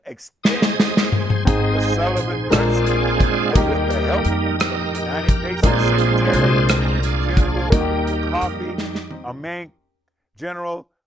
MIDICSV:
0, 0, Header, 1, 5, 480
1, 0, Start_track
1, 0, Tempo, 694444
1, 1018, Time_signature, 6, 3, 24, 8
1, 7600, End_track
2, 0, Start_track
2, 0, Title_t, "Tonewheel organ"
2, 0, Program_c, 0, 16
2, 301, Note_on_c, 0, 75, 76
2, 305, Note_on_c, 0, 68, 54
2, 305, Note_on_c, 0, 72, 54
2, 752, Note_off_c, 0, 75, 0
2, 995, Note_off_c, 0, 68, 0
2, 995, Note_off_c, 0, 72, 0
2, 1019, Note_on_c, 0, 56, 40
2, 1021, Note_on_c, 0, 60, 39
2, 1025, Note_on_c, 0, 63, 48
2, 1025, Note_on_c, 0, 72, 68
2, 1029, Note_on_c, 0, 68, 50
2, 1338, Note_off_c, 0, 56, 0
2, 1339, Note_off_c, 0, 60, 0
2, 1343, Note_off_c, 0, 63, 0
2, 1717, Note_off_c, 0, 68, 0
2, 1726, Note_on_c, 0, 70, 65
2, 1738, Note_on_c, 0, 56, 39
2, 1743, Note_on_c, 0, 60, 38
2, 1745, Note_on_c, 0, 62, 47
2, 1748, Note_on_c, 0, 65, 48
2, 1764, Note_off_c, 0, 72, 0
2, 1837, Note_off_c, 0, 70, 0
2, 1965, Note_on_c, 0, 68, 84
2, 1974, Note_off_c, 0, 62, 0
2, 1974, Note_off_c, 0, 65, 0
2, 1982, Note_on_c, 0, 62, 50
2, 1982, Note_on_c, 0, 65, 49
2, 2431, Note_off_c, 0, 56, 0
2, 2433, Note_off_c, 0, 60, 0
2, 2433, Note_off_c, 0, 62, 0
2, 2433, Note_off_c, 0, 65, 0
2, 2446, Note_on_c, 0, 67, 69
2, 2456, Note_on_c, 0, 55, 41
2, 2458, Note_on_c, 0, 58, 56
2, 2464, Note_on_c, 0, 63, 53
2, 2467, Note_off_c, 0, 68, 0
2, 2964, Note_off_c, 0, 67, 0
2, 3149, Note_off_c, 0, 55, 0
2, 3153, Note_off_c, 0, 58, 0
2, 3153, Note_off_c, 0, 63, 0
2, 3172, Note_on_c, 0, 75, 70
2, 3184, Note_on_c, 0, 67, 46
2, 3190, Note_on_c, 0, 70, 48
2, 3627, Note_off_c, 0, 75, 0
2, 3873, Note_off_c, 0, 67, 0
2, 3876, Note_off_c, 0, 70, 0
2, 3896, Note_on_c, 0, 56, 42
2, 3905, Note_on_c, 0, 62, 49
2, 3905, Note_on_c, 0, 68, 66
2, 3906, Note_on_c, 0, 60, 42
2, 3906, Note_on_c, 0, 72, 93
2, 3907, Note_on_c, 0, 65, 67
2, 4593, Note_off_c, 0, 68, 0
2, 4594, Note_off_c, 0, 65, 0
2, 4613, Note_off_c, 0, 56, 0
2, 4619, Note_off_c, 0, 60, 0
2, 4620, Note_off_c, 0, 62, 0
2, 4621, Note_on_c, 0, 56, 37
2, 4627, Note_on_c, 0, 60, 34
2, 4628, Note_on_c, 0, 62, 39
2, 4629, Note_on_c, 0, 70, 70
2, 4642, Note_off_c, 0, 72, 0
2, 4835, Note_off_c, 0, 56, 0
2, 4838, Note_off_c, 0, 60, 0
2, 4839, Note_off_c, 0, 62, 0
2, 4866, Note_on_c, 0, 68, 69
2, 4870, Note_off_c, 0, 70, 0
2, 4871, Note_on_c, 0, 62, 54
2, 4873, Note_on_c, 0, 65, 50
2, 5313, Note_off_c, 0, 68, 0
2, 5316, Note_off_c, 0, 62, 0
2, 5317, Note_off_c, 0, 65, 0
2, 5337, Note_on_c, 0, 55, 47
2, 5338, Note_on_c, 0, 58, 44
2, 5344, Note_on_c, 0, 67, 64
2, 5345, Note_on_c, 0, 63, 50
2, 5852, Note_off_c, 0, 67, 0
2, 6031, Note_off_c, 0, 58, 0
2, 6748, Note_off_c, 0, 55, 0
2, 6753, Note_off_c, 0, 63, 0
2, 7600, End_track
3, 0, Start_track
3, 0, Title_t, "Grand piano"
3, 0, Program_c, 1, 0
3, 1003, Note_on_c, 1, 60, 46
3, 1013, Note_on_c, 1, 44, 51
3, 1016, Note_on_c, 1, 63, 43
3, 1020, Note_on_c, 1, 68, 51
3, 1155, Control_c, 1, 64, 127
3, 1709, Note_off_c, 1, 44, 0
3, 1730, Note_on_c, 1, 56, 47
3, 1732, Note_off_c, 1, 60, 0
3, 1732, Note_on_c, 1, 58, 42
3, 1738, Note_off_c, 1, 63, 0
3, 1738, Note_on_c, 1, 46, 44
3, 1738, Note_on_c, 1, 62, 41
3, 1740, Note_off_c, 1, 68, 0
3, 1743, Note_on_c, 1, 65, 44
3, 1747, Note_on_c, 1, 69, 43
3, 1748, Control_c, 1, 64, 0
3, 1787, Note_off_c, 1, 69, 0
3, 1789, Note_on_c, 1, 70, 52
3, 1863, Control_c, 1, 64, 127
3, 2430, Note_off_c, 1, 58, 0
3, 2431, Note_off_c, 1, 46, 0
3, 2440, Note_on_c, 1, 58, 50
3, 2455, Note_off_c, 1, 56, 0
3, 2457, Note_on_c, 1, 51, 49
3, 2457, Note_on_c, 1, 63, 47
3, 2458, Note_off_c, 1, 62, 0
3, 2461, Note_off_c, 1, 65, 0
3, 2467, Control_c, 1, 64, 0
3, 2472, Note_on_c, 1, 67, 58
3, 2484, Note_off_c, 1, 70, 0
3, 2581, Control_c, 1, 64, 127
3, 3150, Note_off_c, 1, 51, 0
3, 3861, Note_off_c, 1, 58, 0
3, 3869, Note_off_c, 1, 63, 0
3, 3877, Note_off_c, 1, 67, 0
3, 3888, Note_on_c, 1, 56, 49
3, 3892, Note_on_c, 1, 58, 45
3, 3900, Note_on_c, 1, 62, 47
3, 3903, Note_on_c, 1, 46, 50
3, 3908, Control_c, 1, 64, 0
3, 3909, Note_on_c, 1, 65, 46
3, 3916, Note_on_c, 1, 70, 60
3, 4031, Control_c, 1, 64, 127
3, 4592, Note_off_c, 1, 46, 0
3, 5304, Note_off_c, 1, 56, 0
3, 5305, Note_off_c, 1, 58, 0
3, 5310, Note_off_c, 1, 62, 0
3, 5314, Note_off_c, 1, 65, 0
3, 5317, Note_off_c, 1, 70, 0
3, 5324, Note_on_c, 1, 58, 51
3, 5336, Note_on_c, 1, 63, 47
3, 5341, Note_on_c, 1, 51, 48
3, 5346, Control_c, 1, 64, 0
3, 5356, Note_on_c, 1, 66, 42
3, 5390, Note_off_c, 1, 66, 0
3, 5396, Note_on_c, 1, 67, 55
3, 5456, Control_c, 1, 64, 127
3, 6030, Note_off_c, 1, 51, 0
3, 6276, Note_off_c, 1, 63, 0
3, 6300, Note_on_c, 1, 63, 46
3, 6305, Note_on_c, 1, 60, 39
3, 6307, Note_off_c, 1, 67, 0
3, 6412, Note_off_c, 1, 63, 0
3, 6412, Note_on_c, 1, 65, 50
3, 6413, Note_on_c, 1, 61, 43
3, 6414, Note_off_c, 1, 60, 0
3, 6527, Note_off_c, 1, 65, 0
3, 6528, Note_off_c, 1, 61, 0
3, 6531, Note_on_c, 1, 67, 54
3, 6537, Note_on_c, 1, 63, 46
3, 6647, Note_off_c, 1, 67, 0
3, 6650, Note_off_c, 1, 63, 0
3, 6659, Note_on_c, 1, 70, 50
3, 6662, Note_on_c, 1, 67, 43
3, 6741, Note_off_c, 1, 58, 0
3, 6783, Control_c, 1, 64, 0
3, 6885, Note_off_c, 1, 70, 0
3, 6887, Note_off_c, 1, 67, 0
3, 7600, End_track
4, 0, Start_track
4, 0, Title_t, "Upright bass"
4, 0, Program_c, 2, 32
4, 1020, Note_on_c, 2, 32, 74
4, 1499, Note_off_c, 2, 32, 0
4, 1499, Note_on_c, 2, 34, 63
4, 1720, Note_off_c, 2, 34, 0
4, 1739, Note_on_c, 2, 34, 76
4, 2191, Note_off_c, 2, 34, 0
4, 2457, Note_on_c, 2, 39, 84
4, 2910, Note_off_c, 2, 39, 0
4, 2939, Note_on_c, 2, 41, 66
4, 3870, Note_off_c, 2, 41, 0
4, 3895, Note_on_c, 2, 34, 79
4, 4348, Note_off_c, 2, 34, 0
4, 4378, Note_on_c, 2, 36, 79
4, 5309, Note_off_c, 2, 36, 0
4, 5339, Note_on_c, 2, 39, 83
4, 5789, Note_off_c, 2, 39, 0
4, 5820, Note_on_c, 2, 41, 71
4, 6749, Note_off_c, 2, 41, 0
4, 7600, End_track
5, 0, Start_track
5, 0, Title_t, "Drums"
5, 312, Note_on_c, 9, 38, 45
5, 381, Note_off_c, 9, 38, 0
5, 430, Note_on_c, 9, 38, 50
5, 499, Note_off_c, 9, 38, 0
5, 550, Note_on_c, 9, 38, 59
5, 619, Note_off_c, 9, 38, 0
5, 672, Note_on_c, 9, 38, 60
5, 741, Note_off_c, 9, 38, 0
5, 776, Note_on_c, 9, 45, 70
5, 846, Note_off_c, 9, 45, 0
5, 899, Note_on_c, 9, 45, 72
5, 968, Note_off_c, 9, 45, 0
5, 1018, Note_on_c, 9, 36, 85
5, 1020, Note_on_c, 9, 42, 66
5, 1087, Note_off_c, 9, 36, 0
5, 1089, Note_off_c, 9, 42, 0
5, 1262, Note_on_c, 9, 42, 38
5, 1331, Note_off_c, 9, 42, 0
5, 1497, Note_on_c, 9, 42, 40
5, 1567, Note_off_c, 9, 42, 0
5, 1743, Note_on_c, 9, 42, 59
5, 1749, Note_on_c, 9, 37, 78
5, 1812, Note_off_c, 9, 42, 0
5, 1818, Note_off_c, 9, 37, 0
5, 1980, Note_on_c, 9, 42, 35
5, 2049, Note_off_c, 9, 42, 0
5, 2215, Note_on_c, 9, 36, 69
5, 2218, Note_on_c, 9, 42, 36
5, 2284, Note_off_c, 9, 36, 0
5, 2288, Note_off_c, 9, 42, 0
5, 2457, Note_on_c, 9, 36, 87
5, 2457, Note_on_c, 9, 42, 68
5, 2526, Note_off_c, 9, 42, 0
5, 2527, Note_off_c, 9, 36, 0
5, 2699, Note_on_c, 9, 42, 39
5, 2768, Note_off_c, 9, 42, 0
5, 2935, Note_on_c, 9, 42, 42
5, 3004, Note_off_c, 9, 42, 0
5, 3180, Note_on_c, 9, 42, 62
5, 3186, Note_on_c, 9, 37, 87
5, 3249, Note_off_c, 9, 42, 0
5, 3255, Note_off_c, 9, 37, 0
5, 3420, Note_on_c, 9, 42, 37
5, 3489, Note_off_c, 9, 42, 0
5, 3653, Note_on_c, 9, 36, 68
5, 3655, Note_on_c, 9, 42, 39
5, 3723, Note_off_c, 9, 36, 0
5, 3724, Note_off_c, 9, 42, 0
5, 3895, Note_on_c, 9, 42, 68
5, 3896, Note_on_c, 9, 36, 88
5, 3964, Note_off_c, 9, 42, 0
5, 3965, Note_off_c, 9, 36, 0
5, 4136, Note_on_c, 9, 42, 39
5, 4206, Note_off_c, 9, 42, 0
5, 4378, Note_on_c, 9, 42, 44
5, 4447, Note_off_c, 9, 42, 0
5, 4622, Note_on_c, 9, 42, 62
5, 4628, Note_on_c, 9, 37, 86
5, 4691, Note_off_c, 9, 42, 0
5, 4697, Note_off_c, 9, 37, 0
5, 4860, Note_on_c, 9, 42, 38
5, 4929, Note_off_c, 9, 42, 0
5, 5094, Note_on_c, 9, 36, 67
5, 5096, Note_on_c, 9, 42, 37
5, 5163, Note_off_c, 9, 36, 0
5, 5165, Note_off_c, 9, 42, 0
5, 5338, Note_on_c, 9, 36, 93
5, 5338, Note_on_c, 9, 42, 66
5, 5407, Note_off_c, 9, 36, 0
5, 5407, Note_off_c, 9, 42, 0
5, 5581, Note_on_c, 9, 42, 40
5, 5650, Note_off_c, 9, 42, 0
5, 5816, Note_on_c, 9, 42, 43
5, 5885, Note_off_c, 9, 42, 0
5, 6070, Note_on_c, 9, 38, 41
5, 6139, Note_off_c, 9, 38, 0
5, 6188, Note_on_c, 9, 38, 36
5, 6257, Note_off_c, 9, 38, 0
5, 6294, Note_on_c, 9, 48, 55
5, 6363, Note_off_c, 9, 48, 0
5, 6416, Note_on_c, 9, 47, 55
5, 6486, Note_off_c, 9, 47, 0
5, 6534, Note_on_c, 9, 45, 70
5, 6603, Note_off_c, 9, 45, 0
5, 6657, Note_on_c, 9, 43, 64
5, 6726, Note_off_c, 9, 43, 0
5, 7600, End_track
0, 0, End_of_file